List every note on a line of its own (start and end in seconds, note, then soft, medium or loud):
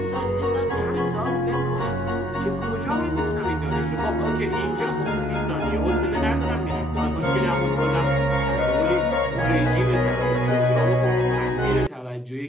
0.00 0.63 F#2 soft
0.00 0.65 A#3 soft
0.00 0.59 C#4 soft
0.00 0.14 F#4 medium
0.00 0.69 F#4 soft
0.00 0.14 A#4 medium
0.13 0.62 F#1 medium
0.13 0.63 F#2 medium
0.13 0.26 A#3 soft
0.13 0.22 C#4 soft
0.13 0.44 G#4 medium
0.13 0.42 B4 medium
0.13 0.23 F#5 soft
0.13 0.26 A#5 medium
0.13 0.22 A#5 medium
0.13 0.21 C#6 soft
0.41 0.54 A#3 soft
0.41 0.49 C#4 soft
0.41 0.70 F#4 medium
0.41 0.69 A#4 medium
0.41 0.50 F#5 soft
0.41 0.54 A#5 soft
0.41 0.50 A#5 soft
0.41 0.48 C#6 soft
0.51 1.73 F2 soft
0.55 1.75 G#3 soft
0.60 1.69 C#4 soft
0.65 1.79 B4 soft
0.69 1.18 F1 medium
0.69 1.18 F2 medium
0.69 0.82 B3 medium
0.69 0.77 C#4 medium
0.69 1.14 F4 medium
0.69 1.11 G#4 medium
0.69 0.78 G#5 medium
0.69 0.82 G#5 medium
0.69 0.77 B5 soft
0.69 0.76 C#6 soft
0.96 1.09 B3 soft
0.96 1.05 C#4 medium
0.96 1.05 G#5 soft
0.96 1.09 G#5 soft
0.96 1.04 B5 soft
0.96 1.04 C#6 soft
1.12 1.25 D#4 medium
1.12 1.25 F#4 medium
1.24 1.73 F1 medium
1.24 1.73 F2 medium
1.24 1.37 B3 soft
1.24 1.33 C#4 soft
1.24 1.52 C#4 medium
1.24 1.52 F4 medium
1.24 1.37 G#5 soft
1.24 1.33 G#5 soft
1.24 1.33 B5 soft
1.24 1.31 C#6 soft
1.51 1.65 B3 soft
1.51 1.60 C#4 soft
1.51 1.81 F4 medium
1.51 1.79 G#4 medium
1.51 1.64 G#5 soft
1.51 1.60 G#5 soft
1.51 1.60 B5 soft
1.51 1.58 C#6 soft
1.61 2.82 F#2 soft
1.66 2.74 A#3 soft
1.70 2.87 C#4 soft
1.75 2.19 F4 medium
1.75 2.83 A#4 soft
1.79 2.28 F#1 medium
1.79 2.28 F#2 medium
1.79 1.88 A#3 medium
1.79 1.92 A#3 medium
1.79 2.23 C#4 medium
1.79 1.92 F#5 soft
1.79 1.88 F#5 soft
1.79 1.87 A#5 soft
1.79 1.86 C#6 medium
2.07 2.15 A#3 soft
2.07 2.20 A#3 soft
2.07 2.19 F#5 soft
2.07 2.16 F#5 soft
2.07 2.15 A#5 soft
2.07 2.14 C#6 soft
2.21 2.36 D#4 medium
2.21 2.35 F#4 medium
2.33 2.82 F#1 medium
2.33 2.83 F#2 medium
2.33 2.88 A#3 medium
2.33 2.43 A#3 soft
2.33 2.47 A#3 soft
2.33 2.88 C#4 medium
2.33 2.47 F#5 soft
2.33 2.43 F#5 soft
2.33 2.42 A#5 medium
2.33 2.40 C#6 soft
2.62 2.70 A#3 soft
2.62 2.75 A#3 medium
2.62 2.74 F#5 soft
2.62 2.70 F#5 soft
2.62 2.70 A#5 soft
2.62 2.68 C#6 soft
2.71 5.00 D#3 soft
2.75 4.92 A#3 soft
2.80 5.04 F#4 soft
2.84 5.00 A#4 soft
2.88 3.37 D#2 medium
2.88 3.01 A#3 medium
2.88 2.97 A#3 medium
2.88 3.01 A#3 medium
2.88 3.16 D#4 medium
2.88 3.01 F#5 medium
2.88 2.98 F#5 soft
2.88 2.95 A#5 soft
2.88 2.98 A#5 soft
3.15 3.24 A#3 medium
3.15 3.29 A#3 medium
3.15 3.28 F4 medium
3.15 3.44 G#4 medium
3.15 3.29 F#5 medium
3.15 3.24 F#5 soft
3.15 3.22 A#5 soft
3.15 3.25 A#5 soft
3.42 3.91 D#2 medium
3.42 3.92 D#2 medium
3.42 3.51 A#3 soft
3.42 3.56 A#3 soft
3.42 3.70 D#4 medium
3.42 3.71 F#4 medium
3.42 3.51 F#5 medium
3.42 3.56 F#5 medium
3.42 3.49 A#5 medium
3.42 3.53 A#5 medium
3.70 3.79 A#3 soft
3.70 3.84 A#3 soft
3.70 4.25 C#4 medium
3.70 4.26 F4 medium
3.70 3.83 F#5 soft
3.70 3.79 F#5 soft
3.70 3.76 A#5 soft
3.70 3.80 A#5 medium
3.98 4.46 D#2 medium
3.98 4.06 A#3 medium
3.98 4.11 A#3 medium
3.98 4.06 F#5 soft
3.98 4.11 F#5 soft
3.98 4.04 A#5 medium
3.98 4.07 A#5 medium
4.25 4.33 A#3 medium
4.25 4.38 A#3 soft
4.25 4.51 D#4 medium
4.25 4.53 F#4 medium
4.25 4.37 F#5 soft
4.25 4.33 F#5 soft
4.25 4.33 A#5 soft
4.25 4.32 A#5 medium
4.52 5.00 D#2 medium
4.52 4.60 A#3 soft
4.52 4.65 A#3 soft
4.52 4.64 F4 medium
4.52 4.80 G#4 medium
4.52 4.65 F#5 medium
4.52 4.61 F#5 soft
4.52 4.60 A#5 medium
4.52 4.59 A#5 soft
4.79 4.87 A#3 medium
4.79 4.92 A#3 medium
4.79 5.08 D#4 medium
4.79 5.07 F#4 medium
4.79 4.87 F#5 soft
4.79 4.92 F#5 soft
4.79 4.87 A#5 soft
4.79 4.86 A#5 medium
4.88 6.08 D3 medium
4.93 6.00 A#3 soft
4.97 6.13 G#4 soft
5.02 6.09 A#4 soft
5.06 5.54 D2 medium
5.06 5.55 D2 medium
5.06 5.20 G#3 medium
5.06 5.15 A#3 medium
5.06 5.47 D4 medium
5.06 5.46 F4 medium
5.06 5.14 F5 medium
5.06 5.19 F5 medium
5.06 5.14 G#5 medium
5.06 5.13 A#5 medium
5.33 5.46 G#3 medium
5.33 5.41 A#3 medium
5.33 5.46 F5 medium
5.33 5.41 F5 medium
5.33 5.41 G#5 medium
5.33 5.41 A#5 soft
5.46 5.63 B3 medium
5.46 5.60 D#4 medium
5.59 6.08 D2 medium
5.59 6.09 D2 medium
5.59 5.73 G#3 medium
5.59 5.69 A#3 medium
5.59 5.90 A#3 medium
5.59 5.87 D4 medium
5.59 5.69 F5 medium
5.59 5.74 F5 medium
5.59 5.68 G#5 medium
5.59 5.68 A#5 medium
5.87 6.00 G#3 soft
5.87 5.96 A#3 medium
5.87 6.15 D4 medium
5.87 6.15 F4 medium
5.87 5.96 F5 medium
5.87 6.00 F5 medium
5.87 5.95 G#5 medium
5.87 5.95 A#5 soft
5.97 7.16 D#3 medium
6.01 9.34 A#3 soft
6.06 7.21 F#4 soft
6.10 6.43 C#4 medium
6.10 7.18 A#4 soft
6.10 6.21 A#5 medium
6.15 6.63 D#2 medium
6.15 6.28 F#3 medium
6.15 6.23 A#3 medium
6.15 6.58 A#3 medium
6.15 6.28 D#5 medium
6.15 6.24 F#5 medium
6.15 6.22 A#5 medium
6.40 6.55 F#3 medium
6.40 6.50 A#3 soft
6.40 6.55 D#5 soft
6.40 6.50 F#5 medium
6.40 6.48 A#5 soft
6.55 6.69 B3 medium
6.55 6.69 D#4 medium
6.69 7.17 D#2 medium
6.69 6.82 F#3 medium
6.69 6.78 A#3 medium
6.69 6.82 D#5 medium
6.69 6.78 F#5 medium
6.69 6.77 A#5 medium
6.69 6.75 A#5 medium
6.95 7.08 F#3 medium
6.95 7.05 A#3 medium
6.95 7.08 D#5 medium
6.95 7.05 F#5 medium
6.95 7.02 A#5 medium
6.95 7.05 A#5 medium
7.05 9.32 C#3 medium
7.10 9.34 C#4 soft
7.14 9.37 F4 soft
7.19 8.00 C#3 medium
7.19 9.39 A#4 soft
7.19 7.35 A#4 medium
7.19 7.35 F5 medium
7.19 7.29 A#5 medium
7.23 9.35 C#2 medium
7.23 9.35 C#3 medium
7.23 7.36 F3 medium
7.23 7.36 C#4 medium
7.23 7.48 F4 medium
7.23 7.36 F5 medium
7.23 7.36 C#6 medium
7.37 7.51 A#3 medium
7.37 7.50 C#5 medium
7.37 7.51 A#5 medium
7.49 7.62 F3 medium
7.49 7.64 C#4 medium
7.49 7.77 F4 medium
7.49 7.76 G#4 medium
7.49 7.62 F5 medium
7.49 7.64 F5 medium
7.49 7.56 A#5 medium
7.49 7.64 C#6 medium
7.63 7.78 A#3 medium
7.63 7.77 C#5 soft
7.63 7.78 A#5 medium
7.76 7.90 F3 medium
7.76 7.90 C#4 medium
7.76 8.04 F4 medium
7.76 8.04 A#4 loud
7.76 7.89 F5 medium
7.76 7.90 F5 medium
7.76 7.83 A#5 medium
7.76 7.90 C#6 medium
7.90 8.05 A#3 medium
7.90 8.04 C#5 medium
7.90 8.04 A#5 medium
8.03 8.17 F3 medium
8.03 8.18 C#4 medium
8.03 8.57 A#4 medium
8.03 8.56 C#5 medium
8.03 8.16 F5 medium
8.03 8.17 F5 medium
8.03 8.10 A#5 medium
8.03 8.18 C#6 medium
8.17 8.32 A#3 medium
8.17 8.31 C#5 medium
8.17 8.31 A#5 medium
8.30 8.43 F3 medium
8.30 8.44 C#4 medium
8.30 8.43 F5 medium
8.30 8.38 A#5 medium
8.30 8.43 C#6 medium
8.44 8.59 A#3 medium
8.44 8.58 C#5 medium
8.44 8.58 A#5 medium
8.57 8.70 F3 medium
8.57 8.72 C#4 medium
8.57 9.11 B4 medium
8.57 9.11 D#5 medium
8.57 8.71 F5 medium
8.57 8.70 F5 medium
8.57 8.65 A#5 medium
8.57 8.71 C#6 medium
8.70 8.86 A#3 medium
8.70 8.84 C#5 medium
8.70 8.85 A#5 medium
8.84 8.97 F3 medium
8.84 8.98 C#4 medium
8.84 8.97 F5 medium
8.84 8.92 A#5 medium
8.84 8.97 C#6 medium
8.97 9.13 A#3 medium
8.97 9.12 C#5 medium
8.97 9.11 A#5 medium
9.10 9.24 F3 medium
9.10 9.26 C#4 medium
9.10 9.38 A#4 medium
9.10 9.23 C#5 loud
9.10 9.25 F5 medium
9.10 9.24 F5 medium
9.10 9.18 A#5 medium
9.10 9.25 C#6 medium
9.21 11.52 B2 medium
9.21 9.38 C#5 medium
9.21 9.38 A#5 medium
9.25 11.43 G#3 medium
9.25 9.40 A#3 medium
9.30 11.47 D#4 medium
9.34 11.87 G#4 medium
9.34 9.51 D#5 medium
9.34 9.65 F5 loud
9.38 11.54 B1 medium
9.38 11.54 B2 medium
9.38 9.51 D#3 medium
9.38 9.52 B3 medium
9.38 9.67 C#5 medium
9.38 9.51 G#5 medium
9.38 9.46 G#5 medium
9.38 9.51 B5 medium
9.52 9.67 D#4 medium
9.52 9.66 B4 medium
9.52 9.66 G#5 medium
9.65 9.79 D#3 medium
9.65 9.80 B3 medium
9.65 9.79 B4 medium
9.65 9.79 D#5 medium
9.65 9.72 G#5 medium
9.65 9.79 G#5 medium
9.65 9.80 B5 medium
9.79 9.94 D#4 medium
9.79 9.93 G#4 medium
9.79 9.93 B4 medium
9.79 9.93 G#5 medium
9.92 10.06 D#3 medium
9.92 10.07 B3 medium
9.92 10.23 A#4 medium
9.92 10.20 C#5 loud
9.92 10.06 D#5 medium
9.92 9.99 G#5 medium
9.92 10.06 G#5 medium
9.92 10.07 B5 medium
10.07 10.21 D#4 medium
10.07 10.21 B4 medium
10.07 10.21 G#5 medium
10.19 10.33 D#3 medium
10.19 10.35 B3 medium
10.19 10.36 G#4 medium
10.19 10.34 B4 medium
10.19 10.34 D#5 medium
10.19 10.27 G#5 medium
10.19 10.34 G#5 medium
10.19 10.35 B5 medium
10.33 10.48 D#4 medium
10.33 10.47 A#4 medium
10.33 10.48 B4 medium
10.33 10.41 C#5 medium
10.33 10.49 G#5 medium
10.47 10.60 D#3 medium
10.47 10.61 B3 medium
10.47 10.60 B4 medium
10.47 10.61 D#5 medium
10.47 10.75 D#5 loud
10.47 10.60 G#5 medium
10.47 10.54 G#5 medium
10.47 10.62 B5 medium
10.61 10.76 D#4 medium
10.61 10.75 B4 medium
10.61 10.77 G#5 medium
10.75 10.88 D#3 medium
10.75 10.90 B3 medium
10.75 10.88 A#4 medium
10.75 11.04 C#5 medium
10.75 10.89 D#5 medium
10.75 10.88 G#5 soft
10.75 10.82 G#5 medium
10.75 10.91 B5 medium
10.89 11.04 D#4 medium
10.89 11.03 B4 medium
10.89 11.05 G#5 medium
11.02 11.15 D#3 medium
11.02 11.17 B3 medium
11.02 11.57 D#4 medium
11.02 11.59 F#4 medium
11.02 11.16 D#5 medium
11.02 11.15 G#5 medium
11.02 11.10 G#5 medium
11.02 11.17 B5 medium
11.16 11.31 D#4 medium
11.16 11.30 B4 soft
11.16 11.32 G#5 medium
11.30 11.43 D#3 medium
11.30 11.45 B3 medium
11.30 11.45 D#5 medium
11.30 11.43 G#5 medium
11.30 11.38 G#5 medium
11.30 11.46 B5 medium
11.40 11.87 C3 medium
11.44 11.87 G#3 soft
11.44 11.58 D#4 soft
11.44 11.58 B4 medium
11.44 11.59 G#5 soft
11.49 11.87 D#4 soft
11.53 11.87 F#4 soft
11.58 11.87 C2 medium
11.58 11.87 C3 medium
11.58 11.71 D#3 medium
11.58 11.72 C4 medium
11.58 11.71 D#4 medium
11.58 11.86 G#4 medium
11.58 11.71 F#5 medium
11.58 11.70 F#5 medium
11.58 11.66 G#5 medium
11.58 11.72 C6 medium
11.72 11.86 D#4 medium
11.72 11.86 D#5 soft
11.72 11.87 G#5 medium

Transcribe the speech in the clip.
ساعت یه ساعت به همین سال فکر کنم که کجا من می‌تونم این دانش رو خب اوکی اینجا خب سی ثانیه حوصله ندارم میرم. داد مشکل همون بازم به قولی اون رژیم توجه یا اون مسیر توجهی